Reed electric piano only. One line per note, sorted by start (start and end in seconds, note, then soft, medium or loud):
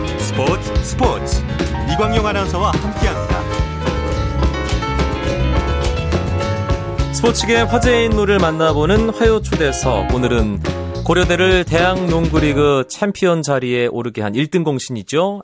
0.00 0.23 D#4 medium
0.00 0.23 G#4 medium
0.00 0.23 C5 medium
0.47 0.79 D#4 medium
0.47 0.79 G#4 medium
0.47 0.79 C5 loud
1.03 1.36 F4 loud
1.03 1.36 G#4 loud
1.03 1.36 C#5 loud
1.74 1.88 G5 medium
1.74 1.88 A#5 medium
1.89 2.01 F5 medium
1.89 2.02 G#5 medium
2.03 2.30 C#5 medium
2.03 2.30 F5 medium
2.17 2.49 D#4 medium
2.17 2.49 G4 medium
2.17 2.49 A#4 medium
2.60 2.73 C6 medium
2.74 2.86 G5 medium
2.74 2.87 A#5 medium
2.87 3.14 D#5 medium
2.87 3.14 G5 medium
3.15 3.28 C5 medium
3.15 3.42 D#5 medium
3.29 3.62 D#4 loud
3.29 3.62 G#4 medium
3.29 3.62 C5 loud
3.85 4.18 D#4 medium
3.85 4.18 G#4 medium
3.85 4.18 C5 medium
4.42 4.75 D#4 medium
4.42 4.75 G#4 medium
4.42 4.75 C5 medium
4.99 5.32 D#4 medium
4.99 5.32 G#4 medium
4.99 5.32 C5 medium
5.55 5.88 F4 loud
5.55 5.88 G#4 loud
5.55 5.88 C#5 loud
6.12 6.45 F4 medium
6.12 6.45 G#4 medium
6.12 6.45 C#5 medium
6.69 7.02 F4 medium
6.69 7.02 G#4 medium
6.69 7.02 C#5 loud
7.41 7.54 G5 medium
7.41 7.54 A#5 medium
7.55 7.68 F5 medium
7.55 7.68 G#5 medium
7.70 7.96 C#5 medium
7.70 7.96 F5 medium
7.83 8.16 D#4 loud
7.83 8.16 G#4 medium
7.83 8.16 C5 loud
8.40 8.72 D#4 medium
8.40 8.72 G#4 medium
8.40 8.72 C5 loud
8.96 9.29 D#4 medium
8.96 9.29 G#4 medium
8.96 9.28 C5 medium
9.68 9.81 F5 medium
9.83 9.96 D#5 medium
9.83 9.96 G5 medium
9.96 10.23 F5 medium
9.96 10.23 G#5 medium
10.10 10.42 F4 loud
10.10 10.42 G#4 loud
10.10 10.42 C#5 loud
10.66 10.99 F4 medium
10.66 10.98 G#4 medium
10.66 10.99 C#5 medium
11.23 11.56 F4 medium
11.23 11.55 G#4 medium
11.23 11.55 C#5 medium
11.79 12.12 F4 medium
11.79 12.12 G#4 medium
11.79 12.12 C#5 loud
12.36 12.63 C4 medium
12.36 12.63 D#4 medium
12.36 12.63 G#4 medium
12.36 12.63 D#5 medium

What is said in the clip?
스포츠 스포츠 이광용 아나운서와 함께합니다. 스포츠계 화제의 인물을 만나보는 화요 초대석. 오늘은 고려대를 대학농구리그 챔피언 자리에 오르게 한 1등 공신이죠.